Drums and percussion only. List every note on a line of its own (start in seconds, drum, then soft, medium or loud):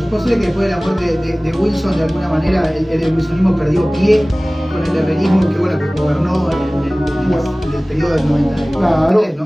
0.25 snare soft
0.42 kick soft
0.42 hi-hat pedal medium
0.42 ride medium
0.81 snare soft
0.81 ride soft
0.98 kick soft
0.98 ride soft
1.53 kick soft
1.53 hi-hat pedal medium
1.53 ride medium
1.72 snare soft
1.91 snare soft
2.08 kick soft
2.08 ride medium
2.47 kick soft
2.64 kick soft
2.64 hi-hat pedal soft
2.64 ride medium
3.02 snare soft
3.02 ride soft
3.19 kick soft
3.19 ride soft
3.75 hi-hat pedal soft
3.93 snare soft
4.11 snare medium
4.30 kick medium
4.30 crash medium
4.85 kick soft
4.85 hi-hat pedal medium
4.85 ride medium
5.24 snare medium
5.41 kick soft
5.41 ride medium
5.96 kick soft
5.96 hi-hat pedal soft
5.96 ride medium
6.35 ride soft
6.52 kick soft
6.52 ride medium
7.07 kick soft
7.07 hi-hat pedal medium
7.07 ride medium
7.45 ride soft
7.62 kick soft
7.62 ride medium
8.17 kick soft
8.17 hi-hat pedal medium
8.17 ride medium
8.56 snare medium
8.73 kick soft
8.73 ride medium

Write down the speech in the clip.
¿Es posible que después de la muerte de, de Wilson, de alguna manera, el, el wilsonismo perdió pie con el herrerismo que, bueno, que gobernó en el, en el- Bueno. en el periodo del 93, Claro, ¿no?